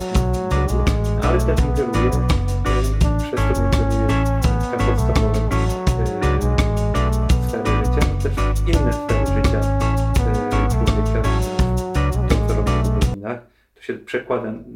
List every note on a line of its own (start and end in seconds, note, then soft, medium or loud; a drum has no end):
0.00 0.72 F#3 loud
0.14 0.32 B1 medium
0.14 kick loud
0.14 closed hi-hat loud
0.14 cabasa medium
0.34 closed hi-hat soft
0.34 cabasa medium
0.51 0.68 C#2 loud
0.51 0.64 D4 medium
0.51 0.64 F#4 medium
0.51 0.64 B4 medium
0.51 0.64 D5 medium
0.51 closed hi-hat medium
0.51 cabasa soft
0.68 0.86 B1 medium
0.68 1.25 G#3 medium
0.68 closed hi-hat soft
0.68 cabasa medium
0.87 1.20 A1 medium
0.87 kick loud
0.87 cross-stick loud
0.87 closed hi-hat medium
0.87 cabasa medium
1.04 closed hi-hat medium
1.04 cabasa soft
1.22 1.55 B1 medium
1.22 1.60 A3 medium
1.22 1.36 D4 medium
1.22 1.36 F#4 medium
1.22 1.36 B4 medium
1.22 1.36 D5 medium
1.22 closed hi-hat medium
1.22 cabasa medium
1.39 cabasa medium
1.57 1.75 B1 medium
1.57 2.66 B3 medium
1.57 kick loud
1.57 closed hi-hat medium
1.57 cabasa medium
1.76 closed hi-hat soft
1.76 cabasa soft
1.93 2.11 A1 medium
1.93 2.07 D4 medium
1.93 2.07 F#4 medium
1.93 2.08 B4 loud
1.93 2.08 D5 loud
1.93 closed hi-hat medium
1.93 cabasa soft
2.12 2.29 B1 medium
2.12 cabasa medium
2.29 2.63 F#1 medium
2.29 kick loud
2.29 cross-stick loud
2.29 closed hi-hat medium
2.29 cabasa medium
2.48 closed hi-hat medium
2.48 cabasa medium
2.65 2.99 G#1 medium
2.65 2.78 D4 medium
2.65 2.78 F#4 medium
2.65 2.79 B4 medium
2.65 2.79 D5 medium
2.65 open hi-hat medium
2.65 cabasa soft
2.83 closed hi-hat soft
2.83 cabasa medium
3.01 3.18 A1 loud
3.01 3.33 D4 loud
3.01 kick loud
3.01 closed hi-hat medium
3.01 cabasa medium
3.19 closed hi-hat soft
3.19 cabasa medium
3.33 3.40 D4 medium
3.37 3.54 G#1 medium
3.37 3.50 C#4 medium
3.37 4.45 C#4 loud
3.37 3.50 E4 medium
3.37 3.50 A4 medium
3.37 3.50 C#5 medium
3.37 closed hi-hat medium
3.37 cabasa soft
3.55 3.72 F#1 medium
3.55 cabasa medium
3.72 4.05 G#1 medium
3.72 kick loud
3.72 cross-stick loud
3.72 closed hi-hat medium
3.72 cabasa medium
3.90 closed hi-hat medium
3.90 cabasa soft
4.08 4.41 A1 medium
4.08 4.21 C#4 medium
4.08 4.22 E4 medium
4.08 4.22 A4 medium
4.08 4.22 C#5 loud
4.08 closed hi-hat medium
4.08 cabasa soft
4.26 cabasa medium
4.42 4.61 A1 medium
4.42 5.00 B3 loud
4.42 kick loud
4.42 closed hi-hat medium
4.42 cabasa medium
4.60 closed hi-hat soft
4.60 cabasa soft
4.79 4.97 G#1 medium
4.79 4.92 C#4 medium
4.79 4.93 E4 medium
4.79 4.93 A4 medium
4.79 4.93 C#5 medium
4.79 closed hi-hat medium
4.79 cabasa soft
4.98 5.14 B1 medium
4.98 5.52 A3 loud
4.98 muted clean electric guitar stroke soft
4.98 cabasa medium
5.15 5.48 A1 medium
5.15 kick loud
5.15 cross-stick loud
5.15 closed hi-hat medium
5.15 cabasa medium
5.34 cross-stick medium
5.34 closed hi-hat soft
5.34 cabasa medium
5.51 5.68 A1 medium
5.51 6.43 F#3 medium
5.51 5.64 C#4 medium
5.51 5.64 E4 medium
5.51 5.64 A4 medium
5.51 5.64 C#5 medium
5.51 open hi-hat medium
5.51 cabasa soft
5.69 closed hi-hat soft
5.69 cabasa medium
5.87 6.04 B1 medium
5.87 kick loud
5.87 closed hi-hat loud
5.87 cabasa medium
6.06 closed hi-hat soft
6.06 cabasa medium
6.21 6.40 C#2 medium
6.21 6.35 D4 medium
6.21 6.35 F#4 medium
6.21 6.36 B4 medium
6.21 6.36 D5 medium
6.21 closed hi-hat medium
6.21 cabasa soft
6.41 6.58 B1 medium
6.41 6.97 G#3 medium
6.41 cabasa medium
6.58 6.91 A1 medium
6.58 kick loud
6.58 cross-stick loud
6.58 closed hi-hat medium
6.58 cabasa medium
6.77 closed hi-hat medium
6.77 cabasa soft
6.94 7.28 B1 medium
6.94 7.30 A3 medium
6.94 7.07 D4 medium
6.94 7.07 F#4 medium
6.94 7.07 B4 medium
6.94 7.08 D5 loud
6.94 closed hi-hat medium
6.94 cabasa soft
7.13 cabasa medium
7.29 7.47 B1 medium
7.29 8.34 B3 medium
7.29 kick loud
7.29 closed hi-hat medium
7.29 cabasa medium
7.48 closed hi-hat soft
7.48 cabasa soft
7.65 7.83 A1 medium
7.65 7.78 D4 medium
7.65 7.79 F#4 medium
7.65 7.79 B4 medium
7.65 7.79 D5 medium
7.65 closed hi-hat medium
7.65 cabasa soft
7.83 8.00 B1 medium
7.83 muted clean electric guitar stroke soft
7.83 cabasa medium
8.01 8.34 F#1 medium
8.01 kick loud
8.01 cross-stick loud
8.01 closed hi-hat medium
8.01 cabasa medium
8.20 closed hi-hat medium
8.20 cabasa medium
8.37 8.70 G#1 medium
8.37 8.50 D4 medium
8.37 8.50 F#4 medium
8.37 8.51 B4 medium
8.37 8.51 D5 medium
8.37 closed hi-hat medium
8.37 cabasa soft
8.56 cabasa medium
8.73 8.90 A1 loud
8.73 9.12 D4 loud
8.73 kick loud
8.73 closed hi-hat medium
8.73 cabasa medium
8.92 closed hi-hat medium
8.92 cabasa medium
9.09 9.26 G#1 medium
9.09 9.22 C#4 medium
9.09 10.17 C#4 loud
9.09 9.22 E4 medium
9.09 9.22 A4 medium
9.09 9.22 C#5 medium
9.09 closed hi-hat medium
9.09 cabasa soft
9.26 9.44 F#1 medium
9.26 closed hi-hat soft
9.26 cabasa medium
9.44 9.77 G#1 medium
9.44 kick loud
9.44 cross-stick loud
9.44 closed hi-hat medium
9.44 cabasa medium
9.62 closed hi-hat medium
9.62 cabasa medium
9.80 10.14 A1 medium
9.80 9.93 C#4 medium
9.80 9.94 E4 medium
9.80 9.94 A4 medium
9.80 9.94 C#5 medium
9.80 closed hi-hat medium
9.80 cabasa soft
9.97 closed hi-hat soft
9.97 cabasa medium
10.15 10.33 A1 medium
10.15 10.74 B3 loud
10.15 kick loud
10.15 closed hi-hat medium
10.15 cabasa medium
10.34 closed hi-hat soft
10.34 cabasa soft
10.51 10.69 G#1 medium
10.51 10.65 C#4 medium
10.51 10.65 E4 medium
10.51 10.65 A4 medium
10.51 10.65 C#5 medium
10.51 closed hi-hat medium
10.51 cabasa soft
10.70 10.86 B1 medium
10.70 11.28 A3 medium
10.70 muted clean electric guitar stroke soft
10.70 cabasa medium
10.86 11.20 A1 medium
10.86 kick loud
10.86 cross-stick loud
10.86 closed hi-hat medium
10.86 cabasa medium
11.06 closed hi-hat soft
11.06 cabasa medium
11.24 11.41 A1 medium
11.24 12.17 F#3 medium
11.24 11.37 C#4 medium
11.24 11.37 E4 medium
11.24 11.37 A4 medium
11.24 11.37 C#5 medium
11.24 open hi-hat medium
11.24 cabasa soft
11.42 cabasa medium
11.59 11.76 B1 loud
11.59 kick loud
11.59 closed hi-hat loud
11.59 cabasa medium
11.77 closed hi-hat soft
11.77 cabasa medium
11.94 12.12 C#2 loud
11.94 12.08 D4 medium
11.94 12.08 F#4 medium
11.94 12.08 B4 medium
11.94 12.09 D5 medium
11.94 closed hi-hat medium
11.94 cabasa soft
12.12 12.30 B1 medium
12.12 12.24 G#3 medium
12.12 cabasa medium
12.23 12.31 F#3 medium
12.30 12.63 A1 medium
12.30 12.71 G#3 medium
12.30 kick loud
12.30 cross-stick loud
12.30 closed hi-hat medium
12.30 cabasa medium
12.48 closed hi-hat medium
12.48 cabasa soft
12.66 12.99 B1 medium
12.66 13.04 A3 medium
12.66 12.79 D4 medium
12.66 12.80 F#4 medium
12.66 12.80 B4 medium
12.66 12.80 D5 medium
12.66 closed hi-hat medium
12.66 cabasa soft
12.84 cabasa medium
13.01 13.14 B1 medium
13.01 kick loud
13.01 closed hi-hat medium
13.01 cabasa medium
13.06 13.14 B3 medium